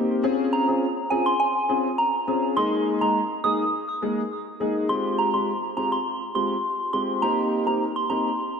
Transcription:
Already playing: grand piano A#3 C4 D#4 G4
0.23 grand piano C4 C#4 F4 G#4
0.53 synth bell A#5
0.68 grand piano C4 C#4 F4 G#4
1.10 grand piano C4 C#4 F4 G#4, synth bell G#5
1.26 synth bell C6
1.40 synth bell G#5
1.69 grand piano C4 C#4 F4 G#4
1.98 synth bell A#5
2.27 grand piano C4 C#4 F4 G#4
2.56 grand piano G#3 A#3 D#4 G#4, synth bell C6
3.01 grand piano G#3 A#3 D#4 G#4, synth bell A#5
3.44 grand piano G#3 A#3 D#4 G#4, synth bell D#6
4.02 grand piano G#3 A#3 D#4 G#4
4.60 grand piano G#3 A#3 D#4 G#4
4.89 grand piano G#3 C4 F4 G4, synth bell C6
5.18 synth bell A#5
5.34 grand piano G#3 C4 F4 G4, synth bell C6
5.76 grand piano G#3 C4 F4 G4, synth bell A#5
5.92 synth bell C6
6.35 grand piano G#3 C4 F4 G4, synth bell C6
6.93 grand piano G#3 C4 F4 G4, synth bell C6
7.22 grand piano A#3 C4 D#4 G4, synth bell A#5
7.67 grand piano A#3 C4 D#4 G4, synth bell A#5
7.96 synth bell C6
8.10 grand piano A#3 C4 D#4 G4, synth bell A#5

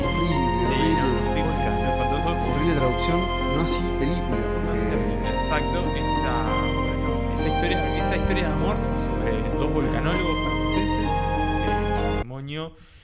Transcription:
0.04 analog synth bass F1, string section C3 G#3 F4 C5, grand piano F3, violin section C6
0.35 grand piano F3, violin section A#5
0.65 grand piano G#3
0.96 grand piano F3
1.26 grand piano C4, violin section G#5
1.57 grand piano F4
1.87 grand piano C4
2.18 grand piano F3
2.48 grand piano F3, violin section C6
2.79 grand piano F4
3.10 grand piano F4
3.41 grand piano C4
3.71 grand piano F3
4.02 grand piano F3
4.32 grand piano G#3
4.63 grand piano F3
4.93 analog synth bass F1, string section G3 D#4 A#4, grand piano A#3
5.24 grand piano C4, violin section A#5
5.55 grand piano A#3
5.85 grand piano D#3, violin section A#5
6.16 grand piano D#3
6.47 grand piano C4, violin section C6
6.77 grand piano C4
7.08 grand piano A#3
7.39 grand piano D#3, string section C5, violin section G5
7.69 grand piano D#3
8.00 grand piano G3
8.30 grand piano D#3
8.61 grand piano A#3
8.92 grand piano C4
9.22 grand piano C4
9.53 grand piano D#3
9.84 analog synth bass F1, grand piano D#3, string section G#3
10.14 grand piano D#4, violin section C6
10.45 grand piano D#4
10.75 grand piano D#4, violin section A#5
11.05 grand piano D#3, violin section G#5
11.37 grand piano D#3
11.67 grand piano G#3
11.97 grand piano D#3, violin section F5

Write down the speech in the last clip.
Horrible, Sí, horrible. no, no, un Volcanes. espantoso. Horrible traducción, no así película, porque No así la película, exacto. Esta, bueno, esta, esta historia, esta historia de amor sobre dos volcanólogos franceses, este matrimonio